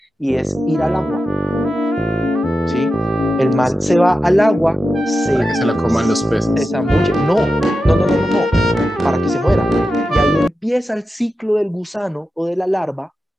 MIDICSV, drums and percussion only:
0, 0, Header, 1, 2, 480
1, 0, Start_track
1, 0, Tempo, 500000
1, 10057, End_track
2, 0, Start_track
2, 0, Title_t, "Davul"
2, 6621, Note_on_c, 9, 43, 76
2, 6717, Note_off_c, 9, 43, 0
2, 6858, Note_on_c, 9, 37, 57
2, 6954, Note_off_c, 9, 37, 0
2, 6971, Note_on_c, 9, 37, 26
2, 7067, Note_off_c, 9, 37, 0
2, 7080, Note_on_c, 9, 37, 66
2, 7176, Note_off_c, 9, 37, 0
2, 7324, Note_on_c, 9, 37, 89
2, 7420, Note_off_c, 9, 37, 0
2, 7538, Note_on_c, 9, 43, 100
2, 7634, Note_off_c, 9, 43, 0
2, 7647, Note_on_c, 9, 37, 27
2, 7743, Note_off_c, 9, 37, 0
2, 7764, Note_on_c, 9, 37, 74
2, 7860, Note_off_c, 9, 37, 0
2, 7874, Note_on_c, 9, 37, 30
2, 7970, Note_off_c, 9, 37, 0
2, 7983, Note_on_c, 9, 37, 71
2, 8079, Note_off_c, 9, 37, 0
2, 8086, Note_on_c, 9, 37, 28
2, 8182, Note_off_c, 9, 37, 0
2, 8186, Note_on_c, 9, 43, 93
2, 8282, Note_off_c, 9, 43, 0
2, 8421, Note_on_c, 9, 37, 73
2, 8517, Note_off_c, 9, 37, 0
2, 8543, Note_on_c, 9, 37, 29
2, 8639, Note_off_c, 9, 37, 0
2, 8640, Note_on_c, 9, 37, 75
2, 8736, Note_off_c, 9, 37, 0
2, 9095, Note_on_c, 9, 43, 88
2, 9191, Note_off_c, 9, 43, 0
2, 9214, Note_on_c, 9, 37, 27
2, 9310, Note_off_c, 9, 37, 0
2, 9331, Note_on_c, 9, 37, 73
2, 9427, Note_off_c, 9, 37, 0
2, 9452, Note_on_c, 9, 37, 27
2, 9548, Note_off_c, 9, 37, 0
2, 9548, Note_on_c, 9, 37, 54
2, 9644, Note_off_c, 9, 37, 0
2, 9654, Note_on_c, 9, 37, 22
2, 9749, Note_on_c, 9, 43, 75
2, 9750, Note_off_c, 9, 37, 0
2, 9845, Note_off_c, 9, 43, 0
2, 10003, Note_on_c, 9, 37, 53
2, 10057, Note_off_c, 9, 37, 0
2, 10057, End_track
0, 0, End_of_file